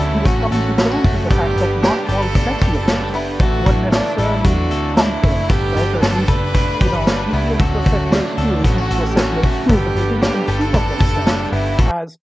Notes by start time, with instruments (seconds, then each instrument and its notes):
Already playing: clean electric guitar F#3 A3 C#4, string machine A4 C#5 F#5 C#6
0.00 picked electric bass D2, overdriven electric guitar A3 C#4 F#4, violin E4, clean electric guitar A4
0.25 picked electric bass A1, overdriven electric guitar D3 A3 C#4 F#4, clean electric guitar C#4, violin F#4, kick, closed hi-hat
0.51 picked electric bass A1, overdriven electric guitar A3 C#4 F#4, violin F#4, clean electric guitar A4, closed hi-hat
0.77 overdriven electric guitar D3 A3 C#4 F#4, clean electric guitar B3, violin F#4, snare, closed hi-hat
0.92 clean electric guitar C#4
1.04 picked electric bass F#1, clean electric guitar A3, overdriven electric guitar A3 C#4 F#4, kick, open hi-hat
1.30 picked electric bass G1, overdriven electric guitar G3 A3 D4 G4 B4, clean electric guitar B3 A4, violin G4, string machine D5 G5 B5, kick, closed hi-hat
1.56 picked electric bass G1, clean electric guitar B3, overdriven electric guitar D4 G4 B4, closed hi-hat
1.82 overdriven electric guitar G3 A3 D4 G4 B4, clean electric guitar D4, violin G4, snare, closed hi-hat
2.09 picked electric bass G1, overdriven electric guitar D4 G4 B4, clean electric guitar G4, violin A4, closed hi-hat
2.22 clean electric guitar A4
2.35 overdriven electric guitar A3 D4 G4 B4, clean electric guitar D4, kick, closed hi-hat
2.60 picked electric bass F#1, overdriven electric guitar D4 G4 B4, clean electric guitar G4, kick, closed hi-hat
2.75 clean electric guitar A4
2.88 overdriven electric guitar G3 A3 D4 G4 B4, clean electric guitar D4, snare, closed hi-hat
3.13 clean electric guitar B3, overdriven electric guitar D4 G4 B4, violin E4, open hi-hat
3.39 picked electric bass A1, overdriven electric guitar A2 D3 A3 D4 E4, clean electric guitar E3 A4, violin F#4, string machine D5 E5 D6, kick, closed hi-hat
3.65 picked electric bass A1, clean electric guitar A3, overdriven electric guitar A3 D4 E4, kick, closed hi-hat
3.92 overdriven electric guitar A2 D3 A3 D4 E4, clean electric guitar D4, violin D4, snare, closed hi-hat
4.18 picked electric bass A1, overdriven electric guitar A3 D4 E4, violin E4, clean electric guitar A4, closed hi-hat
4.44 picked electric bass E2, overdriven electric guitar D3 A3 D4 E4, clean electric guitar D4, violin F#4, kick, closed hi-hat
4.70 picked electric bass D2, overdriven electric guitar A3 D4 E4, clean electric guitar A4, closed hi-hat
4.96 overdriven electric guitar A2 D3 A3 D4 E4, clean electric guitar D4, violin E4, snare, closed hi-hat
5.23 picked electric bass F#1, clean electric guitar A3, overdriven electric guitar A3 D4 E4, kick, open hi-hat
5.49 picked electric bass G1, overdriven electric guitar G3 A3 D4 G4 B4, clean electric guitar B3 A4, violin G4, string machine G5 B5 D6, kick, closed hi-hat
5.75 picked electric bass G1, clean electric guitar B3, overdriven electric guitar D4 G4 B4, closed hi-hat
6.01 picked electric bass G1, overdriven electric guitar G3 A3 D4 G4 B4, clean electric guitar D4, violin A4, snare, closed hi-hat
6.27 picked electric bass F#1, overdriven electric guitar D4 G4 B4, clean electric guitar A4, violin B4, kick, closed hi-hat
6.53 overdriven electric guitar A3 D4 G4 B4, clean electric guitar D4, kick, closed hi-hat
6.80 picked electric bass G1, overdriven electric guitar D4 G4 B4, clean electric guitar G4, kick, closed hi-hat
6.94 clean electric guitar A4
7.06 overdriven electric guitar G3 A3 D4 G4 B4, clean electric guitar D4, snare, closed hi-hat
7.31 picked electric bass C#2, clean electric guitar B3, overdriven electric guitar D4 G4 B4, violin E4, open hi-hat
7.58 picked electric bass D2, overdriven electric guitar D3 A3 C#4 F#4, clean electric guitar F#3 A4, violin F#4, string machine A4 F#5 C#6, kick, closed hi-hat
7.84 picked electric bass D2, clean electric guitar A3, overdriven electric guitar A3 C#4 F#4, kick, closed hi-hat
8.11 overdriven electric guitar D3 A3 C#4 F#4, violin D4, snare, closed hi-hat
8.38 picked electric bass D2, overdriven electric guitar A3 C#4 F#4, clean electric guitar A4, closed hi-hat
8.63 picked electric bass A1, overdriven electric guitar D3 A3 C#4 F#4, clean electric guitar B3, violin F#4, kick, closed hi-hat
8.78 clean electric guitar C#4
8.89 picked electric bass A1, overdriven electric guitar A3 C#4 F#4, clean electric guitar A4, closed hi-hat
9.10 violin G4
9.15 overdriven electric guitar D3 A3 C#4 F#4, clean electric guitar C#4, violin F#4, snare, closed hi-hat
9.42 picked electric bass F#1, clean electric guitar A3, overdriven electric guitar A3 C#4 F#4, kick, open hi-hat
9.69 picked electric bass G1, overdriven electric guitar G3 A3 D4 G4 B4, clean electric guitar B3 A4, violin G4, string machine G5 B5, kick, closed hi-hat
9.94 picked electric bass G1, clean electric guitar B3, overdriven electric guitar D4 G4 B4, closed hi-hat
10.21 overdriven electric guitar G3 A3 D4 G4 B4, clean electric guitar D4, violin G4, snare, closed hi-hat
10.47 picked electric bass G1, overdriven electric guitar D4 G4 B4, clean electric guitar G4, violin A4, closed hi-hat
10.61 clean electric guitar A4
10.73 overdriven electric guitar A3 D4 G4 B4, clean electric guitar D4, kick, closed hi-hat
10.99 picked electric bass F#1, overdriven electric guitar D4 G4 B4, clean electric guitar A4, kick, closed hi-hat
11.26 overdriven electric guitar G3 A3 D4 G4 B4, clean electric guitar D4, snare, closed hi-hat
11.51 picked electric bass G1, clean electric guitar B3, overdriven electric guitar D4 G4 B4, violin E4, open hi-hat
11.77 picked electric bass A1, overdriven electric guitar A2 E3 A3 D4 E4, clean electric guitar E3 A4, violin F#4, string machine E5 E6, kick, closed hi-hat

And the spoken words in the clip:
he was coming to terms with the fact that not all settlers were necessarily conquerors, right? Or at least you know, Indians were settlers too, Asians were settlers too, but they didn't conceive of themselves as